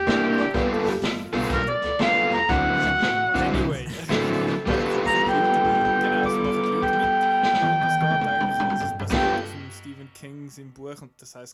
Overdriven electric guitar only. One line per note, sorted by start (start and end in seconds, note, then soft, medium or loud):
0.07 0.43 C3 medium
0.07 0.43 A#3 medium
0.07 0.43 D4 medium
0.07 0.43 E4 loud
0.54 0.90 G3 medium
0.54 0.90 B3 medium
0.54 0.91 F4 medium
0.54 0.91 A4 medium
1.33 1.60 G3 medium
1.33 1.60 B3 medium
1.33 1.60 F4 medium
1.33 1.60 A4 medium
1.99 2.37 G3 medium
1.99 2.37 B3 medium
1.99 2.37 F4 medium
1.99 2.37 A4 loud
2.49 2.88 D3 medium
2.49 2.88 F#3 medium
2.49 2.88 C4 medium
2.49 2.88 E4 medium
3.35 3.65 D3 medium
3.35 3.65 F#3 medium
3.35 3.64 C4 medium
3.35 3.64 E4 loud
4.09 4.53 D3 medium
4.09 4.53 F#3 medium
4.09 4.53 C4 medium
4.09 4.53 E4 medium
4.66 9.02 G3 medium
4.66 9.03 B3 medium
4.66 9.03 F4 medium
4.70 9.04 A4 medium
9.10 9.33 G3 medium
9.10 9.34 B3 medium
9.10 9.35 F4 medium
9.14 9.35 A4 loud